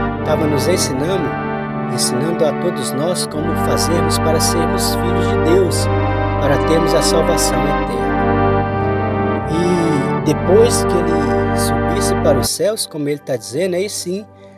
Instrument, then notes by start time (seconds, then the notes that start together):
pipe organ
0.11 C2 C3 A3 D#4 A4
0.89 D3 A3 D4 G4
1.68 F#4
3.27 G1 G2 G3 A#3 D4 G4
4.84 A#4
5.61 G1 G2 G3 C4 D#4 C5
6.36 D5
7.12 C5
7.86 G1 G2 G3 A#3 D4 G4
8.63 C2 C3 A3 D#4
9.39 D3 F#3 A3 D4 A4
10.19 G1 G2 G3 A#3 D4 G4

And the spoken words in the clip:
estava nos ensinando, ensinando a todos nós como fazermos para sermos filhos de Deus, para termos a salvação eterna. E depois que ele subisse para os céus, como ele está dizendo, aí sim